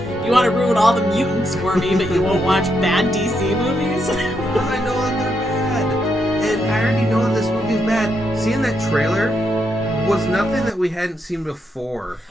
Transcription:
Already playing: harp G#2 G#3 B3 F4
0.06 double bass section F#1, harp F#2, cello section F#2, bassoon C#4, viola section F#4, french horn section F#4 A4, violin section A4 C#5
0.33 harp F#4
0.60 harp C#4, viola section F#4, violin section A4 C#5
0.87 harp F#4
1.14 double bass section F#1, cello section F#2, harp C#3
1.42 harp F#4
1.67 harp C#4, viola section F#4, violin section A4 C#5
1.95 harp F#4
2.22 double bass section F#1, harp F#2, cello section F#2, bassoon A3, viola section D#4, french horn section D#4, violin section A4 F#5
2.51 harp F#4
2.77 harp D#4, violin section F#4 D#5, viola section F#4
3.04 harp F#4
3.30 double bass section F#1, cello section F#2, harp F#3, bassoon B3, viola section D#4, violin section A4 F#5
3.59 harp F#4
3.84 harp D#4, viola section F#4, violin section F#4 D#5
4.12 harp F#4
4.36 double bass section G#1, harp G#2, cello section G#2, bassoon C4, french horn section F#4 A4, viola section G#4, violin section A4 C5
4.65 harp F#4
4.91 harp D#4, viola section F#4, violin section G#4 D#5
5.19 harp F#4
5.46 double bass section G#1, cello section G#2, harp D#3, viola section G#4, violin section A4 C5
5.74 harp F#4
6.01 harp D#4, bassoon D#4, viola section F#4, violin section G#4 D#5
6.28 harp F#4
6.54 double bass section A1, cello section A2, harp A2, bassoon F#3, viola section C#4, french horn section E4 C#5, violin section G#4 E5
6.81 harp E4
7.07 harp C#4, viola section E4, violin section A4 C#5
7.34 harp E4
7.60 double bass section A1, cello section A2, harp E3, bassoon G#3, viola section C#4, violin section G#4 E5
7.88 harp E4
8.15 harp C#4, viola section E4, violin section A4 C#5
8.43 harp E4
8.71 double bass section A1, cello section A2, harp E3, bassoon A3, viola section C#4, violin section G#4 E5
9.00 harp E4
9.26 harp C#4, viola section E4, violin section A4 C#5
9.54 harp E4
9.81 double bass section A1, cello section A2, harp E3, viola section C#4, violin section G#4 E5
10.09 harp E4
10.38 bassoon C#4, harp C#4, viola section E4, violin section A4 C#5

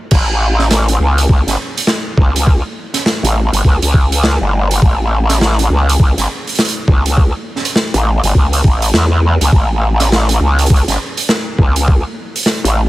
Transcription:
0.11 wobble bass A1, kick, crash
0.59 snare
0.71 snare, closed hi-hat
0.88 closed hi-hat
1.00 wobble bass C#2
1.18 closed hi-hat
1.29 wobble bass C#2, kick
1.47 wobble bass G1, snare, closed hi-hat
1.77 closed hi-hat
1.87 snare
2.17 wobble bass C#2, kick
2.36 closed hi-hat
2.47 kick
2.94 snare, closed hi-hat
3.06 snare
3.23 wobble bass A1, closed hi-hat
3.53 wobble bass G1, closed hi-hat
3.64 wobble bass C#2, kick
3.82 wobble bass C#2, closed hi-hat
3.94 kick
4.12 closed hi-hat
4.24 snare
4.41 wobble bass G1
4.71 closed hi-hat
4.82 wobble bass A1, kick
5.29 snare, closed hi-hat
5.41 snare
5.59 closed hi-hat
5.70 wobble bass C#2
5.89 closed hi-hat
6.00 wobble bass C#2, kick
6.18 wobble bass G1, snare, closed hi-hat
6.47 closed hi-hat
6.49 closed hi-hat
6.55 snare, closed hi-hat
6.59 closed hi-hat
6.65 closed hi-hat
6.68 closed hi-hat
6.88 wobble bass C#2, kick
7.06 closed hi-hat
7.17 kick
7.56 snare
7.65 closed hi-hat
7.76 snare
7.94 wobble bass A1, closed hi-hat
8.23 wobble bass G1, closed hi-hat
8.35 wobble bass C#2, kick
8.53 closed hi-hat
8.64 wobble bass A1, kick
8.82 closed hi-hat
8.94 wobble bass E2, snare
9.41 wobble bass C#2, closed hi-hat
9.52 wobble bass A1, kick
10.00 snare, closed hi-hat
10.12 snare
10.29 closed hi-hat
10.40 wobble bass C#2
10.59 closed hi-hat
10.66 wobble bass C#2, closed hi-hat
10.70 kick
10.76 closed hi-hat
10.88 wobble bass G1, snare, closed hi-hat
11.17 closed hi-hat
11.29 snare
11.59 wobble bass C#2, kick
11.76 closed hi-hat
11.88 kick
12.36 closed hi-hat
12.43 snare, closed hi-hat
12.47 closed hi-hat
12.53 closed hi-hat
12.57 closed hi-hat
12.64 wobble bass A1, closed hi-hat

